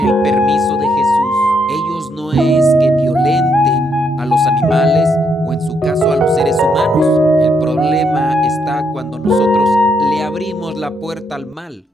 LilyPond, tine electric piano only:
\new Staff \with { instrumentName = "Tine electric piano" } { \time 6/8 \key cis \dorian \tempo 4. = 52 << { r2. | r2. | r4. <fis' dis''>16 <gis' e''>16 <ais' fis''>16 <b' gis''>16 <cis'' ais''>16 <dis'' b''>16~ | <dis'' b''>16 r2 r8. |
r2. | } \\ { <gis fis' ais' bis'>2. | <cis b e' dis''>2. | <dis e gis' fis''>2. | <dis dis' fis' cis''>2. |
<gis fis' ais' bis'>2. | } >> }